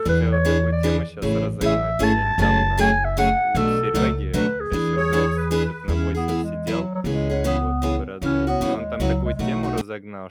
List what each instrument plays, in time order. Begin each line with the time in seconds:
0.05 upright bass E2, steel-string acoustic guitar E3 B3 D4 G#4, clarinet B4
0.33 clarinet C#5
0.45 steel-string acoustic guitar E3 B3 D4 G#4
0.72 clarinet D5
0.83 steel-string acoustic guitar E3 B3 D4 G#4
1.22 upright bass A1, steel-string acoustic guitar C#3 E3 A3 C#4 G#4
1.61 upright bass A1, steel-string acoustic guitar C#3 E3 A3 C#4 G#4
1.66 clarinet E5
1.99 upright bass G#1, steel-string acoustic guitar C#3 E3 A3 C#4 G#4
2.04 clarinet A5
2.38 upright bass F#1, steel-string acoustic guitar C#3 F#3 A3 C#4 G#4
2.42 clarinet A5
2.77 steel-string acoustic guitar C#3 F#3 A3 C#4 G#4, clarinet G#5
3.05 clarinet E5
3.17 steel-string acoustic guitar C#3 F#3 A3 C#4 G#4, clarinet F#5
3.55 upright bass B1, steel-string acoustic guitar B2 F#3 A3 D4 F#4, clarinet A4
3.94 upright bass C#2, steel-string acoustic guitar B2 F#3 A3 D4 F#4
4.33 upright bass D2, steel-string acoustic guitar B2 F#3 A3 D4 F#4, clarinet B4
4.60 clarinet G#4
4.72 upright bass E2, steel-string acoustic guitar E3 B3 D4 G#4
4.97 accordion C#5
5.13 steel-string acoustic guitar E3 B3 D4 G#4
5.36 accordion B4
5.51 steel-string acoustic guitar E3 B3 D4 G#4, accordion B4
5.88 upright bass E2, steel-string acoustic guitar E3 B3 E4 G#4, clarinet C#4
6.15 clarinet B3, steel-string acoustic guitar B3 E4 G#4
6.28 steel-string acoustic guitar E3 B3 E4 G#4
6.44 clarinet G#3
6.67 steel-string acoustic guitar E3 B3 E4 G#4, clarinet F#3
6.95 clarinet F#3
7.04 upright bass C#2, steel-string acoustic guitar C#3 E3 B3 C#4 G#4
7.10 clarinet G#3
7.30 steel-string acoustic guitar B3 C#4 G#4
7.44 steel-string acoustic guitar C#3 E3 B3 C#4 G#4, clarinet B3
7.82 steel-string acoustic guitar C#3 E3 B3 C#4 G#4
8.21 upright bass C#2, steel-string acoustic guitar C#3 E3 B3 C#4 F#4, clarinet C#4
8.47 steel-string acoustic guitar B3 C#4 F#4, clarinet B3
8.60 upright bass D#2, steel-string acoustic guitar C#3 E3 B3 C#4 F#4
8.76 clarinet G#3
8.99 upright bass C#2, steel-string acoustic guitar C#3 E3 B3 C#4 F#4, clarinet F#3
9.25 clarinet G#3
9.35 upright bass B1, steel-string acoustic guitar B2, clarinet G#3
9.39 steel-string acoustic guitar F#3 A3 D#4 F#4, clarinet A3
9.63 steel-string acoustic guitar A3 D#4 F#4
9.77 steel-string acoustic guitar B2 F#3 A3 D#4